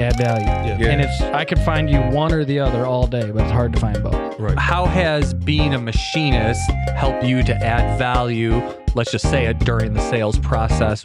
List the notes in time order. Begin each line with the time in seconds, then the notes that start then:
0.10 G5, kick, closed hi-hat, vibraslap
0.29 closed hi-hat, cowbell
0.46 F1 F2 C4 D#4 F4 G#4 C5, kick, closed hi-hat
0.67 closed hi-hat
0.83 C2 C3 F5, kick, cross-stick, closed hi-hat
1.03 closed hi-hat, cowbell
1.19 C4 D#4 F4 G#4 C5 C#5, kick, closed hi-hat
1.39 closed hi-hat
1.56 G1 G2 D#5, kick, closed hi-hat
1.74 closed hi-hat, cowbell
1.92 G#1 G#2 C4 D#4 F4 G#4 C5, kick, closed hi-hat
2.12 muted clean electric guitar stroke, closed hi-hat
2.29 kick, cross-stick, closed hi-hat, cowbell
2.49 closed hi-hat
2.65 C4 D#4 F4 G#4 C5, kick, open hi-hat
2.84 G#4 C5, closed hi-hat
3.02 kick, closed hi-hat
3.21 closed hi-hat, cowbell
3.39 D#2 D#3 A#3 C#4 D#4 G4 A#4 C#5, kick, closed hi-hat
3.59 closed hi-hat
3.75 A#1 A#2, kick, cross-stick, closed hi-hat
3.95 closed hi-hat, cowbell
4.12 A#3 C#4 D#4 G4 A#4 C#5, kick, closed hi-hat
4.32 closed hi-hat
4.49 C#2 C#3, kick, closed hi-hat
4.67 closed hi-hat, cowbell
4.85 D#2 D#3 A#3 C#4 D#4 G4 A#4 C#5, kick, closed hi-hat
5.05 muted clean electric guitar stroke, closed hi-hat
5.22 F2 F3, kick, cross-stick, closed hi-hat, cowbell
5.42 closed hi-hat
5.58 A#3 C#4 D#4 G4 A#4 C#5, kick, open hi-hat
5.77 A#4 C#5, muted clean electric guitar stroke, closed hi-hat
5.95 G5, kick, closed hi-hat
6.14 closed hi-hat, cowbell
6.31 F1 F2 C4 D#4 F4 G#4 C5, kick, closed hi-hat
6.52 closed hi-hat
6.68 C2 C3 F5, kick, cross-stick, closed hi-hat
6.87 closed hi-hat, cowbell
7.04 C4 D#4 F4 G#4 C5 D#5, kick, closed hi-hat
7.24 cross-stick, closed hi-hat
7.41 G1 G2 F5, kick, closed hi-hat
7.60 closed hi-hat, cowbell
7.77 G#1 G#2 C4 D#4 F4 G#4 C5, kick, closed hi-hat
7.96 muted clean electric guitar stroke, closed hi-hat
8.15 kick, cross-stick, closed hi-hat, cowbell
8.34 closed hi-hat
8.50 C4 D#4 F4 G#4 C5, kick, open hi-hat
8.69 G#4 C5, closed hi-hat
8.88 kick, closed hi-hat
9.06 closed hi-hat, cowbell
9.24 D#2 D#3 A#3 C#4 D#4 G4 A#4 C#5, kick, closed hi-hat
9.44 closed hi-hat
9.60 A#1 A#2, kick, cross-stick, closed hi-hat
9.80 closed hi-hat, cowbell
9.96 A#3 C#4 D#4 G4 A#4 C#5, kick, closed hi-hat
10.16 closed hi-hat
10.34 C#2 C#3, kick, closed hi-hat
10.52 closed hi-hat, cowbell
10.70 D#2 D#3 A#3 C#4 D#4 G4 A#4 C#5, kick, closed hi-hat
10.90 muted clean electric guitar stroke, closed hi-hat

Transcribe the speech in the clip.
add value? Yeah. Yeah. And it's I could find you one or the other all day, but it's hard to find both. Right. How has being a machinist help you to add value? Let's just say it during the sales process